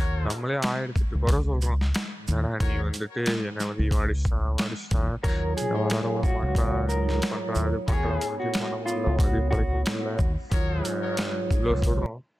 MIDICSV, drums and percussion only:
0, 0, Header, 1, 2, 480
1, 0, Start_track
1, 0, Key_signature, -6, "minor"
1, 0, Tempo, 659341
1, 1896, Time_signature, 4, 2, 24, 8
1, 8780, End_track
2, 0, Start_track
2, 0, Title_t, "Drums"
2, 220, Note_on_c, 9, 42, 56
2, 220, Note_on_c, 9, 82, 57
2, 293, Note_off_c, 9, 42, 0
2, 293, Note_off_c, 9, 82, 0
2, 455, Note_on_c, 9, 42, 76
2, 464, Note_on_c, 9, 38, 116
2, 527, Note_off_c, 9, 42, 0
2, 537, Note_off_c, 9, 38, 0
2, 696, Note_on_c, 9, 36, 83
2, 700, Note_on_c, 9, 82, 58
2, 769, Note_off_c, 9, 36, 0
2, 773, Note_off_c, 9, 82, 0
2, 927, Note_on_c, 9, 36, 89
2, 936, Note_on_c, 9, 42, 103
2, 1000, Note_off_c, 9, 36, 0
2, 1009, Note_off_c, 9, 42, 0
2, 1175, Note_on_c, 9, 82, 45
2, 1248, Note_off_c, 9, 82, 0
2, 1319, Note_on_c, 9, 38, 37
2, 1392, Note_off_c, 9, 38, 0
2, 1416, Note_on_c, 9, 42, 70
2, 1424, Note_on_c, 9, 38, 124
2, 1489, Note_off_c, 9, 42, 0
2, 1497, Note_off_c, 9, 38, 0
2, 1656, Note_on_c, 9, 82, 56
2, 1728, Note_off_c, 9, 82, 0
2, 1895, Note_on_c, 9, 36, 121
2, 1897, Note_on_c, 9, 42, 99
2, 1968, Note_off_c, 9, 36, 0
2, 1969, Note_off_c, 9, 42, 0
2, 2138, Note_on_c, 9, 42, 56
2, 2138, Note_on_c, 9, 82, 57
2, 2211, Note_off_c, 9, 42, 0
2, 2211, Note_off_c, 9, 82, 0
2, 2373, Note_on_c, 9, 42, 77
2, 2383, Note_on_c, 9, 38, 118
2, 2446, Note_off_c, 9, 42, 0
2, 2456, Note_off_c, 9, 38, 0
2, 2619, Note_on_c, 9, 82, 57
2, 2622, Note_on_c, 9, 38, 37
2, 2692, Note_off_c, 9, 82, 0
2, 2695, Note_off_c, 9, 38, 0
2, 2847, Note_on_c, 9, 36, 94
2, 2856, Note_on_c, 9, 42, 105
2, 2920, Note_off_c, 9, 36, 0
2, 2928, Note_off_c, 9, 42, 0
2, 3095, Note_on_c, 9, 36, 92
2, 3095, Note_on_c, 9, 82, 45
2, 3167, Note_off_c, 9, 36, 0
2, 3168, Note_off_c, 9, 82, 0
2, 3336, Note_on_c, 9, 42, 71
2, 3344, Note_on_c, 9, 38, 123
2, 3409, Note_off_c, 9, 42, 0
2, 3417, Note_off_c, 9, 38, 0
2, 3575, Note_on_c, 9, 42, 56
2, 3575, Note_on_c, 9, 82, 58
2, 3577, Note_on_c, 9, 36, 97
2, 3648, Note_off_c, 9, 42, 0
2, 3648, Note_off_c, 9, 82, 0
2, 3650, Note_off_c, 9, 36, 0
2, 3815, Note_on_c, 9, 36, 121
2, 3817, Note_on_c, 9, 42, 95
2, 3888, Note_off_c, 9, 36, 0
2, 3890, Note_off_c, 9, 42, 0
2, 4059, Note_on_c, 9, 42, 58
2, 4059, Note_on_c, 9, 82, 57
2, 4132, Note_off_c, 9, 42, 0
2, 4132, Note_off_c, 9, 82, 0
2, 4294, Note_on_c, 9, 42, 74
2, 4304, Note_on_c, 9, 38, 114
2, 4367, Note_off_c, 9, 42, 0
2, 4377, Note_off_c, 9, 38, 0
2, 4537, Note_on_c, 9, 36, 84
2, 4541, Note_on_c, 9, 82, 58
2, 4610, Note_off_c, 9, 36, 0
2, 4614, Note_off_c, 9, 82, 0
2, 4768, Note_on_c, 9, 36, 89
2, 4778, Note_on_c, 9, 42, 105
2, 4841, Note_off_c, 9, 36, 0
2, 4850, Note_off_c, 9, 42, 0
2, 5017, Note_on_c, 9, 82, 46
2, 5090, Note_off_c, 9, 82, 0
2, 5159, Note_on_c, 9, 38, 36
2, 5232, Note_off_c, 9, 38, 0
2, 5256, Note_on_c, 9, 42, 73
2, 5264, Note_on_c, 9, 38, 118
2, 5329, Note_off_c, 9, 42, 0
2, 5337, Note_off_c, 9, 38, 0
2, 5497, Note_on_c, 9, 82, 59
2, 5570, Note_off_c, 9, 82, 0
2, 5736, Note_on_c, 9, 36, 120
2, 5738, Note_on_c, 9, 42, 100
2, 5808, Note_off_c, 9, 36, 0
2, 5811, Note_off_c, 9, 42, 0
2, 5979, Note_on_c, 9, 42, 58
2, 5979, Note_on_c, 9, 82, 56
2, 6052, Note_off_c, 9, 42, 0
2, 6052, Note_off_c, 9, 82, 0
2, 6214, Note_on_c, 9, 42, 74
2, 6224, Note_on_c, 9, 38, 119
2, 6287, Note_off_c, 9, 42, 0
2, 6297, Note_off_c, 9, 38, 0
2, 6461, Note_on_c, 9, 82, 58
2, 6533, Note_off_c, 9, 82, 0
2, 6688, Note_on_c, 9, 36, 96
2, 6697, Note_on_c, 9, 42, 108
2, 6761, Note_off_c, 9, 36, 0
2, 6770, Note_off_c, 9, 42, 0
2, 6935, Note_on_c, 9, 36, 98
2, 6936, Note_on_c, 9, 82, 44
2, 7008, Note_off_c, 9, 36, 0
2, 7009, Note_off_c, 9, 82, 0
2, 7176, Note_on_c, 9, 42, 70
2, 7184, Note_on_c, 9, 38, 120
2, 7249, Note_off_c, 9, 42, 0
2, 7257, Note_off_c, 9, 38, 0
2, 7416, Note_on_c, 9, 82, 58
2, 7417, Note_on_c, 9, 36, 100
2, 7489, Note_off_c, 9, 82, 0
2, 7490, Note_off_c, 9, 36, 0
2, 7655, Note_on_c, 9, 36, 122
2, 7657, Note_on_c, 9, 42, 100
2, 7728, Note_off_c, 9, 36, 0
2, 7730, Note_off_c, 9, 42, 0
2, 7899, Note_on_c, 9, 42, 55
2, 7899, Note_on_c, 9, 82, 57
2, 7971, Note_off_c, 9, 42, 0
2, 7971, Note_off_c, 9, 82, 0
2, 8134, Note_on_c, 9, 42, 76
2, 8143, Note_on_c, 9, 38, 116
2, 8206, Note_off_c, 9, 42, 0
2, 8216, Note_off_c, 9, 38, 0
2, 8376, Note_on_c, 9, 36, 84
2, 8380, Note_on_c, 9, 82, 58
2, 8449, Note_off_c, 9, 36, 0
2, 8453, Note_off_c, 9, 82, 0
2, 8607, Note_on_c, 9, 36, 94
2, 8616, Note_on_c, 9, 42, 109
2, 8680, Note_off_c, 9, 36, 0
2, 8689, Note_off_c, 9, 42, 0
2, 8780, End_track
0, 0, End_of_file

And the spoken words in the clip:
நம்மளே ஆயிரத்தெட்டு குறை சொல்கிறோம் என்னடா நீ வந்துட்டு என்னை வந்து இவன் அடிச்சிட்டான் அவன் அடிச்சிட்டான். என்னை வளர விட மாட்றான். இது பண்ணுறான் அது பண்ணுறான் உனத்தையும் பண்ண முடியல உனத்தையும் பழைக்க முடியல. இவ்வளோ சொல்கிறோம்